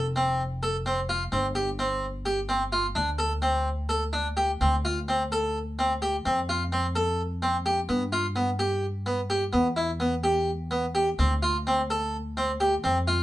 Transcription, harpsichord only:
0, 0, Header, 1, 2, 480
1, 0, Start_track
1, 0, Tempo, 469484
1, 1354, Time_signature, 7, 3, 24, 8
1, 13519, End_track
2, 0, Start_track
2, 0, Title_t, "Harpsichord"
2, 0, Program_c, 0, 6
2, 164, Note_on_c, 0, 60, 74
2, 415, Note_off_c, 0, 60, 0
2, 642, Note_on_c, 0, 69, 67
2, 767, Note_off_c, 0, 69, 0
2, 880, Note_on_c, 0, 60, 72
2, 1005, Note_off_c, 0, 60, 0
2, 1117, Note_on_c, 0, 65, 75
2, 1243, Note_off_c, 0, 65, 0
2, 1352, Note_on_c, 0, 60, 82
2, 1478, Note_off_c, 0, 60, 0
2, 1588, Note_on_c, 0, 67, 68
2, 1715, Note_off_c, 0, 67, 0
2, 1832, Note_on_c, 0, 60, 73
2, 2084, Note_off_c, 0, 60, 0
2, 2306, Note_on_c, 0, 67, 70
2, 2433, Note_off_c, 0, 67, 0
2, 2545, Note_on_c, 0, 60, 83
2, 2671, Note_off_c, 0, 60, 0
2, 2786, Note_on_c, 0, 65, 75
2, 2911, Note_off_c, 0, 65, 0
2, 3020, Note_on_c, 0, 62, 85
2, 3147, Note_off_c, 0, 62, 0
2, 3257, Note_on_c, 0, 69, 74
2, 3385, Note_off_c, 0, 69, 0
2, 3498, Note_on_c, 0, 60, 80
2, 3754, Note_off_c, 0, 60, 0
2, 3979, Note_on_c, 0, 69, 71
2, 4109, Note_off_c, 0, 69, 0
2, 4223, Note_on_c, 0, 62, 82
2, 4353, Note_off_c, 0, 62, 0
2, 4467, Note_on_c, 0, 67, 81
2, 4597, Note_off_c, 0, 67, 0
2, 4714, Note_on_c, 0, 60, 80
2, 4843, Note_off_c, 0, 60, 0
2, 4958, Note_on_c, 0, 65, 63
2, 5086, Note_off_c, 0, 65, 0
2, 5198, Note_on_c, 0, 60, 74
2, 5326, Note_off_c, 0, 60, 0
2, 5440, Note_on_c, 0, 69, 75
2, 5693, Note_off_c, 0, 69, 0
2, 5919, Note_on_c, 0, 60, 72
2, 6045, Note_off_c, 0, 60, 0
2, 6156, Note_on_c, 0, 67, 70
2, 6283, Note_off_c, 0, 67, 0
2, 6396, Note_on_c, 0, 60, 80
2, 6521, Note_off_c, 0, 60, 0
2, 6638, Note_on_c, 0, 65, 68
2, 6762, Note_off_c, 0, 65, 0
2, 6875, Note_on_c, 0, 60, 71
2, 7000, Note_off_c, 0, 60, 0
2, 7111, Note_on_c, 0, 69, 78
2, 7363, Note_off_c, 0, 69, 0
2, 7591, Note_on_c, 0, 60, 77
2, 7716, Note_off_c, 0, 60, 0
2, 7830, Note_on_c, 0, 67, 79
2, 7955, Note_off_c, 0, 67, 0
2, 8066, Note_on_c, 0, 59, 86
2, 8191, Note_off_c, 0, 59, 0
2, 8307, Note_on_c, 0, 65, 75
2, 8432, Note_off_c, 0, 65, 0
2, 8545, Note_on_c, 0, 59, 79
2, 8671, Note_off_c, 0, 59, 0
2, 8785, Note_on_c, 0, 67, 80
2, 9039, Note_off_c, 0, 67, 0
2, 9266, Note_on_c, 0, 59, 80
2, 9392, Note_off_c, 0, 59, 0
2, 9508, Note_on_c, 0, 67, 74
2, 9634, Note_off_c, 0, 67, 0
2, 9741, Note_on_c, 0, 59, 85
2, 9869, Note_off_c, 0, 59, 0
2, 9983, Note_on_c, 0, 64, 66
2, 10111, Note_off_c, 0, 64, 0
2, 10225, Note_on_c, 0, 59, 75
2, 10353, Note_off_c, 0, 59, 0
2, 10466, Note_on_c, 0, 67, 74
2, 10723, Note_off_c, 0, 67, 0
2, 10950, Note_on_c, 0, 59, 74
2, 11080, Note_off_c, 0, 59, 0
2, 11193, Note_on_c, 0, 67, 69
2, 11323, Note_off_c, 0, 67, 0
2, 11440, Note_on_c, 0, 60, 83
2, 11569, Note_off_c, 0, 60, 0
2, 11681, Note_on_c, 0, 65, 68
2, 11811, Note_off_c, 0, 65, 0
2, 11932, Note_on_c, 0, 60, 71
2, 12058, Note_off_c, 0, 60, 0
2, 12170, Note_on_c, 0, 69, 72
2, 12423, Note_off_c, 0, 69, 0
2, 12650, Note_on_c, 0, 60, 76
2, 12775, Note_off_c, 0, 60, 0
2, 12886, Note_on_c, 0, 67, 72
2, 13012, Note_off_c, 0, 67, 0
2, 13126, Note_on_c, 0, 60, 80
2, 13251, Note_off_c, 0, 60, 0
2, 13368, Note_on_c, 0, 65, 73
2, 13492, Note_off_c, 0, 65, 0
2, 13519, End_track
0, 0, End_of_file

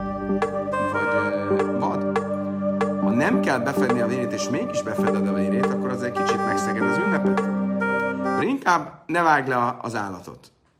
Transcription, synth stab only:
0, 0, Header, 1, 2, 480
1, 0, Start_track
1, 0, Key_signature, -2, "minor"
1, 0, Tempo, 434783
1, 79, Time_signature, 4, 2, 24, 8
1, 9301, End_track
2, 0, Start_track
2, 0, Title_t, "Synth stab"
2, 0, Program_c, 0, 62
2, 320, Note_on_c, 0, 55, 83
2, 320, Note_on_c, 0, 67, 87
2, 321, Note_on_c, 0, 62, 76
2, 403, Note_off_c, 0, 55, 0
2, 403, Note_off_c, 0, 62, 0
2, 403, Note_off_c, 0, 67, 0
2, 1660, Note_on_c, 0, 55, 75
2, 1660, Note_on_c, 0, 62, 72
2, 1660, Note_on_c, 0, 67, 89
2, 3306, Note_off_c, 0, 55, 0
2, 3306, Note_off_c, 0, 62, 0
2, 3306, Note_off_c, 0, 67, 0
2, 3339, Note_on_c, 0, 55, 83
2, 3339, Note_on_c, 0, 62, 73
2, 3339, Note_on_c, 0, 67, 86
2, 3432, Note_off_c, 0, 55, 0
2, 3432, Note_off_c, 0, 62, 0
2, 3432, Note_off_c, 0, 67, 0
2, 3676, Note_on_c, 0, 55, 93
2, 3677, Note_on_c, 0, 62, 84
2, 3677, Note_on_c, 0, 67, 106
2, 3810, Note_off_c, 0, 55, 0
2, 3810, Note_off_c, 0, 67, 0
2, 3811, Note_off_c, 0, 62, 0
2, 4157, Note_on_c, 0, 55, 80
2, 4157, Note_on_c, 0, 62, 79
2, 4157, Note_on_c, 0, 67, 95
2, 4241, Note_off_c, 0, 55, 0
2, 4241, Note_off_c, 0, 62, 0
2, 4241, Note_off_c, 0, 67, 0
2, 5498, Note_on_c, 0, 55, 79
2, 5498, Note_on_c, 0, 62, 72
2, 5498, Note_on_c, 0, 67, 87
2, 7145, Note_off_c, 0, 55, 0
2, 7145, Note_off_c, 0, 62, 0
2, 7145, Note_off_c, 0, 67, 0
2, 7179, Note_on_c, 0, 55, 84
2, 7179, Note_on_c, 0, 62, 77
2, 7179, Note_on_c, 0, 67, 90
2, 7272, Note_off_c, 0, 55, 0
2, 7272, Note_off_c, 0, 62, 0
2, 7272, Note_off_c, 0, 67, 0
2, 7517, Note_on_c, 0, 62, 86
2, 7517, Note_on_c, 0, 67, 103
2, 7518, Note_on_c, 0, 55, 97
2, 7651, Note_off_c, 0, 55, 0
2, 7651, Note_off_c, 0, 62, 0
2, 7651, Note_off_c, 0, 67, 0
2, 7998, Note_on_c, 0, 55, 81
2, 7998, Note_on_c, 0, 62, 76
2, 7999, Note_on_c, 0, 67, 91
2, 8081, Note_off_c, 0, 55, 0
2, 8081, Note_off_c, 0, 62, 0
2, 8082, Note_off_c, 0, 67, 0
2, 9301, End_track
0, 0, End_of_file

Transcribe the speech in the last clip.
vagy vad. Ha nem kell befedni a vérét, és mégis befeded a vérét, akkor az egy kicsit megszeged az ünnepet. Akkor inkább ne vágj le az állatot